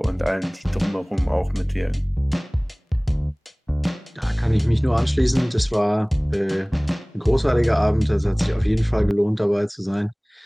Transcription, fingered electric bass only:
X:1
M:4/4
L:1/16
Q:"Swing 16ths" 1/4=79
K:Dlyd
V:1 name="Fingered electric bass" clef=bass
F,,, z2 F,,, z2 C,, F,,,4 C,, z4 | D,, z2 D,, z2 A,,, D,,4 A,,, z4 | D,, z2 D,, z2 A,,, D,,4 A,,,3 A,,, F,, |]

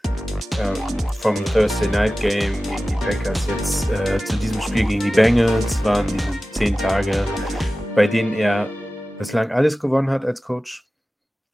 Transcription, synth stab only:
X:1
M:4/4
L:1/16
Q:"Swing 16ths" 1/4=127
K:Gm
V:1 name="Synth stab"
[B,DGB]2 z12 [B,DGB]2 | [B,DGB]2 z6 z [B,DGB]2 z2 [B,DGB]3 | [B,DGB]2 z12 [B,DGB]2 | [B,DGB]2 z6 z [B,DGB]2 z2 [B,DGB]3 |
[B,DGB]2 z12 z2 |]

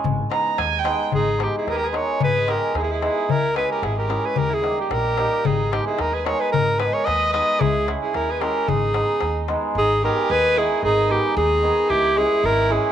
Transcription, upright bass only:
X:1
M:2/4
L:1/8
Q:"Swing 16ths" 1/4=111
K:G#m
V:1 name="Upright bass" clef=bass
G,,, z D,,2 | G,,,2 D,,2 | G,,,2 D,,2 | C,,2 G,,,2 |
D,,2 A,,,2 | G,,,2 D,,2 | G,,,2 D,,2 | C,,2 D,,2 |
G,,,2 D,,2 | G,,,2 D,,2 | G,,,2 D,,2 | C,,2 G,,,2 |]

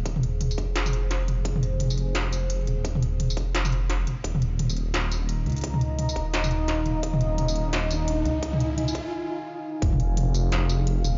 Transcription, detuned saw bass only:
X:1
M:4/4
L:1/8
Q:"Swing 16ths" 1/4=172
K:Fm
V:1 name="Detuned saw bass" clef=bass
E,,,3 F,,,4- F,,, | F,,,4 F,,,3 E,,,- | E,,,3 F,,,4 z | E,,,4 E,,,3 D,,- |
D,,3 E,,,4- E,,, | E,,,4 E,,,3 D,,- | D,,3 z4 z | F,,,4 F,,,3 E,,, |]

